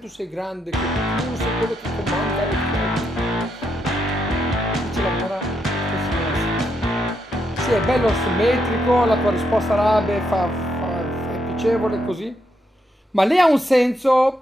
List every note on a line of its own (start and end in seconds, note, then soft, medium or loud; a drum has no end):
0.73 0.94 E1 loud
0.73 0.95 E2 loud
0.73 0.95 B2 medium
0.73 0.95 E3 loud
0.73 kick loud
0.73 crash loud
0.73 crash medium
0.95 1.16 A1 loud
0.95 1.17 A2 medium
0.95 1.17 E3 loud
0.95 1.17 A3 medium
0.95 kick loud
0.95 crash medium
1.18 1.39 E1 medium
1.18 1.36 E2 medium
1.18 1.36 B2 medium
1.18 snare loud
1.18 crash medium
1.40 1.61 A#1 medium
1.40 1.62 A#2 loud
1.40 1.62 F3 loud
1.40 1.62 A#3 loud
1.40 kick loud
1.40 crash medium
1.62 crash medium
1.85 2.05 E1 medium
1.85 2.03 E2 medium
1.85 2.03 B2 medium
1.85 snare soft
1.85 crash medium
2.06 2.48 G1 loud
2.06 2.51 G2 medium
2.06 2.51 D3 medium
2.06 2.51 G3 medium
2.06 snare loud
2.06 crash medium
2.29 crash medium
2.52 2.72 E1 medium
2.52 2.73 E2 loud
2.52 2.73 B2 loud
2.52 2.72 E3 loud
2.52 kick loud
2.52 crash medium
2.73 2.95 A1 loud
2.73 2.95 A2 medium
2.73 2.95 E3 medium
2.73 2.95 A3 medium
2.73 kick medium
2.73 crash medium
2.94 3.17 E1 medium
2.94 3.13 E2 medium
2.94 3.14 B2 medium
2.94 snare loud
2.94 crash medium
3.16 3.39 A#1 loud
3.16 3.39 A#2 medium
3.16 3.39 F3 loud
3.16 3.39 A#3 loud
3.16 kick loud
3.16 crash medium
3.41 crash medium
3.62 3.84 E1 medium
3.62 3.80 E2 medium
3.62 3.80 B2 medium
3.62 crash medium
3.84 4.26 G1 loud
3.84 4.29 G2 medium
3.84 4.29 D3 loud
3.84 4.29 G3 medium
3.84 snare loud
3.84 crash medium
4.09 crash medium
4.29 4.51 E1 medium
4.29 4.51 E2 loud
4.29 4.51 B2 loud
4.29 4.50 E3 loud
4.29 kick medium
4.29 crash medium
4.51 4.73 A1 loud
4.51 4.73 A2 loud
4.51 4.73 E3 medium
4.51 4.74 A3 loud
4.51 kick loud
4.51 crash medium
4.74 4.96 E1 medium
4.74 4.92 E2 medium
4.74 4.92 B2 medium
4.74 snare loud
4.74 clap medium
4.74 crash medium
4.96 5.18 A#1 medium
4.96 5.18 A#2 loud
4.96 5.19 F3 medium
4.96 5.19 A#3 loud
4.96 kick loud
4.96 crash medium
5.20 crash medium
5.41 5.64 E1 medium
5.41 5.60 E2 medium
5.41 5.60 B2 medium
5.41 snare soft
5.41 crash medium
5.64 6.08 G1 loud
5.64 6.10 G2 medium
5.64 6.10 D3 loud
5.64 6.11 G3 medium
5.64 snare loud
5.64 clap medium
5.64 crash medium
5.89 crash medium
6.11 6.33 E1 medium
6.11 6.34 E2 loud
6.11 6.33 B2 loud
6.11 6.33 E3 loud
6.11 kick medium
6.11 crash medium
6.34 6.57 A1 medium
6.34 6.57 A2 medium
6.34 6.58 E3 medium
6.34 6.58 A3 medium
6.34 kick medium
6.34 crash medium
6.59 6.82 E1 medium
6.59 6.78 E2 medium
6.59 6.78 B2 medium
6.59 snare loud
6.59 clap medium
6.59 crash medium
6.82 7.06 A#1 medium
6.82 7.06 A#2 medium
6.82 7.07 F3 loud
6.82 7.07 A#3 loud
6.82 kick loud
6.82 crash medium
7.08 crash medium
7.32 7.55 E1 medium
7.32 7.52 E2 medium
7.32 7.52 B2 medium
7.32 crash medium
7.57 8.05 G1 medium
7.57 8.07 G2 medium
7.57 8.08 D3 medium
7.57 8.08 G3 loud
7.57 snare medium
7.57 clap loud
7.71 high tom medium
7.84 mid tom loud
7.97 floor tom loud
8.07 12.05 E1 medium
8.07 12.07 E2 medium
8.07 12.09 B2 loud
8.07 12.11 E3 loud
8.07 kick loud
8.07 clap medium
8.07 crash medium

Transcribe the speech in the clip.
tu sei grande, che tu sei quello che comanda le piogge. Dice la Gemara, questo non ha senso. Sì, è bello simmetrico, la tua risposta arabe fa, fa, fa, è piacevole così, ma lì ha un senso